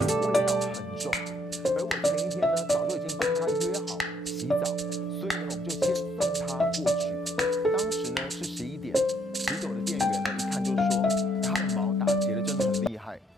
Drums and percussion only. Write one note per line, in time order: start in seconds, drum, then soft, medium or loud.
0.02 open hi-hat soft
0.08 open hi-hat medium
0.08 shaker medium
0.22 shaker soft
0.35 open hi-hat soft
0.48 open hi-hat medium
0.48 shaker medium
0.61 shaker soft
0.74 shaker soft
1.00 shaker medium
1.13 finger snap medium
1.13 shaker soft
1.26 shaker soft
1.53 shaker medium
1.66 shaker soft
1.79 shaker soft
1.91 finger snap medium
2.05 shaker medium
2.18 shaker soft
2.31 shaker soft
2.57 shaker soft
2.70 shaker soft
2.90 shaker soft
3.09 shaker medium
3.22 finger snap medium
3.22 shaker soft
3.35 shaker soft
3.42 shaker soft
3.48 shaker soft
3.55 shaker soft
3.61 shaker medium
3.74 shaker soft
3.88 shaker soft
4.00 finger snap medium
4.26 shaker soft
4.39 shaker soft
4.65 shaker medium
4.78 shaker soft
4.92 shaker soft
5.30 finger snap medium
5.30 shaker soft
5.50 shaker soft
5.70 shaker medium
5.83 shaker soft
5.95 shaker soft
6.22 shaker medium
6.35 shaker soft
6.48 shaker soft
6.74 shaker medium
6.87 shaker soft
7.00 shaker soft
7.27 shaker medium
7.39 finger snap medium
7.39 shaker soft
7.52 shaker soft
7.79 shaker medium
7.92 shaker soft
8.04 shaker soft
8.17 finger snap medium
8.31 shaker medium
8.43 shaker soft
8.57 shaker soft
8.96 shaker medium
9.09 shaker soft
9.35 shaker medium
9.39 shaker soft
9.44 shaker soft
9.48 finger snap medium
9.48 shaker soft
9.53 shaker soft
9.57 shaker soft
9.61 shaker soft
9.87 shaker medium
10.00 shaker soft
10.13 shaker soft
10.26 finger snap medium
10.39 shaker medium
10.52 shaker soft
10.65 shaker soft
10.91 shaker medium
11.10 shaker soft
11.17 shaker soft
11.43 shaker medium
11.56 finger snap medium
11.56 shaker soft
11.69 shaker soft
12.08 shaker soft
12.21 shaker soft
12.48 shaker medium
12.61 shaker soft
12.74 shaker soft